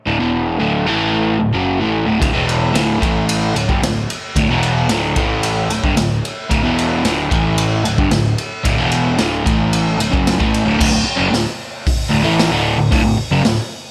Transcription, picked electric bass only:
0.07 0.20 D1 medium
0.20 0.58 E1 medium
0.60 0.86 D1 medium
0.87 1.37 A1 medium
1.41 1.54 D1 medium
1.54 1.79 F#1 medium
1.81 2.06 A1 medium
2.07 2.20 D1 medium
2.21 2.32 D1 medium
2.33 2.71 E1 medium
2.74 2.99 D1 medium
3.02 3.51 A1 medium
3.55 3.68 D1 medium
3.69 3.81 G1 medium
3.82 4.07 D1 medium
4.36 4.48 D1 loud
4.48 4.86 E1 medium
4.89 5.14 D1 medium
5.16 5.66 A1 medium
5.69 5.82 D1 medium
5.83 5.95 G1 medium
5.96 6.21 D1 medium
6.51 6.62 D1 medium
6.63 7.01 E1 medium
7.03 7.28 D1 loud
7.31 7.81 A1 loud
7.83 7.96 D1 medium
7.98 8.11 G1 medium
8.11 8.36 D1 medium
8.65 8.77 D1 medium
8.78 9.15 E1 medium
9.19 9.44 D1 medium
9.46 9.96 A1 medium
9.99 10.11 D1 medium
10.13 10.38 F#1 medium
10.40 10.65 A1 medium
10.65 10.78 D1 medium
10.80 10.92 D1 medium
10.93 11.05 D1 medium
11.07 muted picked electric bass stroke soft
11.20 11.32 F#1 medium
11.33 11.45 D1 medium
12.12 12.24 D1 medium
12.25 12.50 A1 medium
12.52 12.76 D1 medium
12.78 12.90 D1 medium
12.92 13.04 D1 medium
13.05 13.17 D1 medium
13.18 muted picked electric bass stroke soft
13.31 13.43 F#1 medium
13.44 13.56 D1 medium

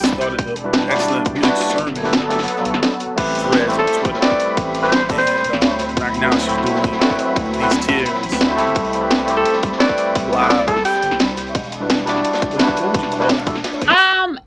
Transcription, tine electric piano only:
0.64 0.88 G3 medium
0.64 0.88 D4 medium
0.64 0.89 E4 medium
0.64 0.89 F#4 medium
0.64 0.89 B4 medium
0.89 1.40 G3 medium
0.89 1.41 D4 medium
0.89 1.41 E4 medium
0.89 1.42 F#4 medium
0.93 1.42 D5 medium
1.42 1.76 G3 medium
1.42 1.77 D4 medium
1.42 1.77 E4 medium
1.42 1.77 F#4 medium
1.42 1.78 B4 loud
2.03 2.12 A3 medium
2.03 2.12 D4 medium
2.03 2.12 F#4 medium
2.03 2.12 G4 medium
2.03 2.13 B4 loud
2.29 2.38 A3 medium
2.29 2.38 D4 medium
2.29 2.38 F#4 medium
2.29 2.39 G4 medium
2.29 2.39 A4 loud
3.16 3.40 A3 medium
3.16 3.40 C4 medium
3.16 3.40 E4 medium
3.16 3.41 G4 medium
3.16 3.41 B4 loud
3.42 3.66 A3 medium
3.42 3.68 C4 medium
3.42 3.68 E4 medium
3.42 3.68 G4 medium
3.42 3.68 B4 medium
3.68 4.19 A3 medium
3.68 4.20 C4 medium
3.68 4.20 E4 medium
3.68 4.21 G4 medium
3.72 4.21 C5 loud
4.20 4.80 A3 medium
4.20 4.81 C4 medium
4.20 4.81 E4 medium
4.20 4.82 G4 medium
4.25 4.82 B4 medium
4.82 4.91 A3 medium
4.82 4.91 C4 medium
4.82 4.91 E4 medium
4.82 4.92 G4 medium
4.82 4.92 B4 loud
5.08 5.17 A3 medium
5.08 5.17 C4 medium
5.08 5.18 E4 medium
5.08 5.18 G4 medium
5.08 5.18 A4 loud
6.22 6.46 A3 medium
6.22 6.47 C4 medium
6.22 6.47 E4 medium
6.22 6.47 F#4 medium
6.22 6.48 B4 medium
6.47 6.98 A3 medium
6.47 6.99 C4 medium
6.47 6.99 E4 medium
6.47 7.00 F#4 medium
6.52 7.01 C5 medium
6.99 7.59 A3 medium
6.99 7.60 C4 medium
6.99 7.60 E4 medium
6.99 7.61 F#4 medium
7.04 7.62 B4 loud
7.61 7.70 A3 medium
7.61 7.70 C4 medium
7.61 7.70 E4 medium
7.61 7.71 F#4 medium
7.61 7.71 B4 loud
7.88 7.96 A3 medium
7.88 7.96 C4 medium
7.88 7.97 E4 medium
7.88 7.97 F#4 medium
7.88 7.97 A4 loud
8.31 8.44 A3 medium
8.31 8.45 C4 medium
8.31 8.45 E4 medium
8.31 8.45 F#4 medium
8.31 8.45 B4 medium
8.48 8.55 A3 medium
8.48 8.56 C4 medium
8.48 8.56 E4 medium
8.48 8.57 F#4 medium
8.48 8.57 C5 loud
8.56 8.99 A3 loud
8.56 8.99 C4 medium
8.56 9.00 E4 medium
8.56 9.00 G4 medium
8.61 9.01 A4 loud
9.01 9.25 A3 medium
9.01 9.26 C4 medium
9.01 9.26 E4 medium
9.01 9.26 G4 medium
9.01 9.27 B4 medium
9.26 9.77 A3 medium
9.26 9.78 C4 medium
9.26 9.78 E4 medium
9.26 9.79 G4 medium
9.30 9.79 C5 loud
9.78 10.38 A3 medium
9.78 10.39 C4 medium
9.78 10.39 E4 medium
9.78 10.40 G4 medium
9.83 10.41 B4 loud
10.40 10.49 A3 medium
10.40 10.49 C4 medium
10.40 10.49 E4 medium
10.40 10.50 G4 medium
10.40 10.50 B4 loud
10.67 10.75 A3 medium
10.67 10.75 C4 medium
10.67 10.76 E4 medium
10.67 10.76 G4 medium
10.67 10.76 A4 loud
11.80 12.04 G3 medium
11.80 12.05 D4 medium
11.80 12.05 E4 medium
11.80 12.05 F#4 medium
11.80 12.06 B4 medium
12.05 12.56 G3 medium
12.05 12.57 D4 medium
12.05 12.58 E4 medium
12.05 12.58 F#4 medium
12.10 12.59 D5 loud
12.57 13.17 G3 medium
12.57 13.18 D4 medium
12.57 13.19 E4 medium
12.57 13.19 F#4 medium
12.62 13.20 B4 loud
13.20 13.28 G3 medium
13.20 13.28 D4 medium
13.20 13.29 E4 medium
13.20 13.29 F#4 medium
13.20 13.29 B4 loud
13.46 13.54 G3 medium
13.46 13.54 D4 medium
13.46 13.55 E4 medium
13.46 13.55 F#4 medium
13.46 13.55 A4 loud
13.89 13.95 G3 medium
13.89 13.95 D4 medium
13.89 13.95 E4 medium
13.89 13.95 F#4 medium
13.89 13.95 B4 medium

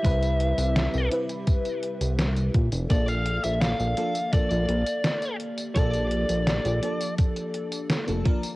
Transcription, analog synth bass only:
0.05 0.54 C2 loud
0.58 0.88 C2 medium
0.94 1.09 C2 loud
2.01 2.50 C2 medium
2.55 2.70 A#2 medium
2.72 2.87 F1 loud
2.90 3.39 A#1 loud
3.44 3.74 A#1 medium
3.80 3.95 A#1 loud
4.33 4.47 A#1 soft
4.51 4.66 A#1 loud
4.69 4.84 A#1 loud
5.76 6.25 A#1 loud
6.30 6.60 A#1 medium
6.65 6.80 A#1 loud
8.09 8.23 F1 medium

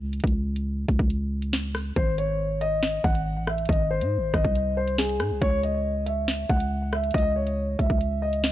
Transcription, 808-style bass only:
0.00 0.21 C#2 loud
0.24 0.86 C#2 loud
0.88 0.99 C#2 loud
0.99 1.92 C#2 loud
1.96 3.00 G#1 loud
3.04 3.38 G#1 loud
3.37 3.67 A1 loud
3.69 4.03 G#1 loud
4.01 4.19 G#2 loud
4.18 4.33 G#1 loud
4.34 4.44 G#1 loud
4.45 5.22 C2 loud
5.20 5.32 G#2 loud
5.31 5.41 C2 loud
5.42 6.46 C#2 loud
6.50 7.12 C#2 loud
7.14 7.76 C#2 loud
7.79 7.89 C#2 loud
7.90 8.51 C#2 loud

